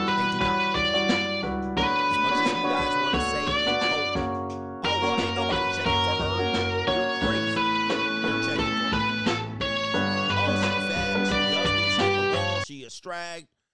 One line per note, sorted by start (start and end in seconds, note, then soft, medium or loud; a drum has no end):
0.00 1.78 B2 medium
0.00 0.40 G3 medium
0.00 0.40 E4 medium
0.00 0.40 F#4 medium
0.00 1.43 B4 medium
0.06 0.34 E3 medium
0.06 0.41 B4 medium
0.06 closed hi-hat medium
0.25 closed hi-hat soft
0.40 0.69 E2 medium
0.40 0.81 G3 medium
0.40 0.81 E4 medium
0.40 0.81 F#4 medium
0.40 0.75 B4 medium
0.40 0.81 C#5 medium
0.40 kick medium
0.40 closed hi-hat medium
0.75 1.03 E2 medium
0.75 1.39 D5 medium
0.75 kick medium
0.75 closed hi-hat medium
0.93 1.33 G3 medium
0.93 1.33 E4 medium
0.93 1.33 F#4 medium
0.93 1.33 D5 medium
0.93 closed hi-hat soft
1.08 1.36 F#2 medium
1.08 snare medium
1.08 closed hi-hat medium
1.42 1.71 C#2 medium
1.42 1.70 G3 medium
1.42 1.70 E4 medium
1.42 1.71 F#4 medium
1.42 1.71 B4 medium
1.42 kick medium
1.42 closed hi-hat medium
1.62 closed hi-hat soft
1.76 2.05 D2 medium
1.76 2.75 D3 medium
1.76 2.18 B3 medium
1.76 2.18 D4 medium
1.76 2.18 F#4 medium
1.76 3.14 B4 medium
1.76 2.18 C#5 medium
1.76 kick medium
1.76 closed hi-hat medium
1.96 closed hi-hat soft
2.11 2.39 D2 medium
2.11 closed hi-hat medium
2.30 2.56 B3 medium
2.30 2.56 D4 medium
2.30 2.56 F#4 medium
2.30 2.56 C#5 medium
2.30 closed hi-hat soft
2.45 2.73 D2 medium
2.45 snare medium
2.45 closed hi-hat medium
2.63 3.03 B3 medium
2.63 3.03 D4 medium
2.63 3.03 F#4 medium
2.63 3.04 C#5 medium
2.63 closed hi-hat soft
2.79 3.07 D3 medium
2.79 kick medium
2.79 closed hi-hat medium
2.98 closed hi-hat soft
3.13 3.41 D2 medium
3.13 3.54 B3 medium
3.13 3.54 D4 medium
3.13 3.54 F#4 medium
3.13 3.54 A4 medium
3.13 3.47 C#5 medium
3.13 kick medium
3.13 closed hi-hat medium
3.47 3.75 D2 medium
3.47 4.12 D5 medium
3.47 kick medium
3.47 closed hi-hat medium
3.66 4.06 B3 medium
3.66 4.06 D4 medium
3.66 4.06 F#4 medium
3.66 4.06 B4 medium
3.66 closed hi-hat soft
3.81 4.09 F#2 medium
3.81 snare medium
3.81 closed hi-hat medium
4.15 4.71 F#1 medium
4.15 5.13 C#3 medium
4.15 4.83 A#3 medium
4.15 4.83 C#4 medium
4.15 4.83 F#4 medium
4.15 4.83 C#5 medium
4.15 kick medium
4.15 snare soft
4.15 closed hi-hat medium
4.34 closed hi-hat soft
4.49 closed hi-hat medium
4.83 5.11 F#1 medium
4.83 5.48 A#4 medium
4.83 closed hi-hat medium
5.02 5.28 A#3 medium
5.02 5.28 C#4 medium
5.02 5.28 F#4 medium
5.02 5.28 C#5 medium
5.02 closed hi-hat soft
5.17 5.46 F#1 medium
5.17 snare loud
5.17 closed hi-hat medium
5.36 5.76 A#3 medium
5.36 5.76 C#4 medium
5.36 5.76 F#4 medium
5.36 5.76 C#5 medium
5.51 5.79 F#2 medium
5.51 5.85 B4 medium
5.51 kick medium
5.51 closed hi-hat medium
5.71 closed hi-hat soft
5.85 6.14 F#1 medium
5.85 6.26 A#3 medium
5.85 6.27 C#4 medium
5.85 6.27 F#4 medium
5.85 6.84 A#4 medium
5.85 6.27 E5 medium
5.85 kick medium
5.85 closed hi-hat medium
6.05 closed hi-hat soft
6.19 6.48 F#1 medium
6.19 kick medium
6.19 closed hi-hat medium
6.38 6.78 A#3 medium
6.38 6.78 C#4 medium
6.38 6.78 F#4 medium
6.38 6.78 C#5 medium
6.38 closed hi-hat soft
6.53 6.81 F#1 medium
6.53 snare medium
6.53 closed hi-hat medium
6.73 closed hi-hat soft
6.87 7.16 G1 medium
6.87 7.15 A#3 medium
6.87 7.15 C#4 medium
6.87 7.15 F#4 medium
6.87 7.15 C#5 medium
6.87 7.52 C#5 medium
6.87 kick medium
6.87 closed hi-hat medium
7.06 closed hi-hat soft
7.21 7.50 A1 medium
7.21 8.20 A2 medium
7.21 8.20 E3 medium
7.21 7.77 A3 medium
7.21 9.92 A3 medium
7.21 9.92 B3 medium
7.21 7.77 C#4 medium
7.21 9.92 C#4 medium
7.21 7.77 E4 medium
7.21 7.77 B4 medium
7.21 kick medium
7.21 crash medium
7.55 7.99 A1 medium
7.55 7.88 B4 medium
7.55 closed hi-hat medium
7.89 8.17 A3 medium
7.89 8.17 C#4 medium
7.89 8.18 E4 medium
7.89 8.18 B4 medium
7.89 8.55 B4 medium
7.89 snare medium
7.89 closed hi-hat medium
8.23 8.67 A1 medium
8.23 9.32 A3 medium
8.23 9.32 C#4 medium
8.23 9.32 E4 medium
8.23 9.32 B4 medium
8.23 closed hi-hat medium
8.58 8.90 A4 medium
8.58 kick medium
8.58 closed hi-hat medium
8.92 9.20 A1 medium
8.92 9.27 B4 medium
8.92 kick medium
8.92 closed hi-hat medium
9.26 9.54 A1 medium
9.26 9.36 A4 medium
9.26 snare loud
9.26 closed hi-hat medium
9.60 9.88 A1 medium
9.60 10.31 C#5 medium
9.60 kick medium
9.60 closed hi-hat medium
9.94 10.22 G1 medium
9.94 10.92 G2 medium
9.94 10.92 D3 medium
9.94 10.35 G3 medium
9.94 12.64 G3 medium
9.94 10.35 B3 medium
9.94 10.35 D4 medium
9.94 12.64 D4 medium
9.94 10.35 B4 medium
9.94 12.64 B4 medium
9.94 closed hi-hat medium
10.28 10.72 G1 medium
10.28 10.63 B4 medium
10.28 closed hi-hat medium
10.47 10.99 G3 medium
10.47 10.99 B3 medium
10.47 10.99 D4 medium
10.47 10.99 C#5 medium
10.62 11.27 B4 medium
10.62 snare loud
10.62 closed hi-hat medium
10.96 11.40 G1 medium
10.96 kick medium
10.96 closed hi-hat medium
11.15 12.22 G3 medium
11.15 12.22 B3 medium
11.15 12.22 D4 medium
11.15 12.22 B4 medium
11.30 11.65 D5 loud
11.30 kick medium
11.30 closed hi-hat medium
11.64 11.92 G1 medium
11.64 12.00 D5 medium
11.64 kick medium
11.64 closed hi-hat medium
11.98 12.26 G1 medium
11.98 12.34 G4 medium
11.98 snare loud
11.98 closed hi-hat medium
12.32 12.60 G1 medium
12.32 12.64 C#5 medium
12.32 snare soft
12.32 open hi-hat medium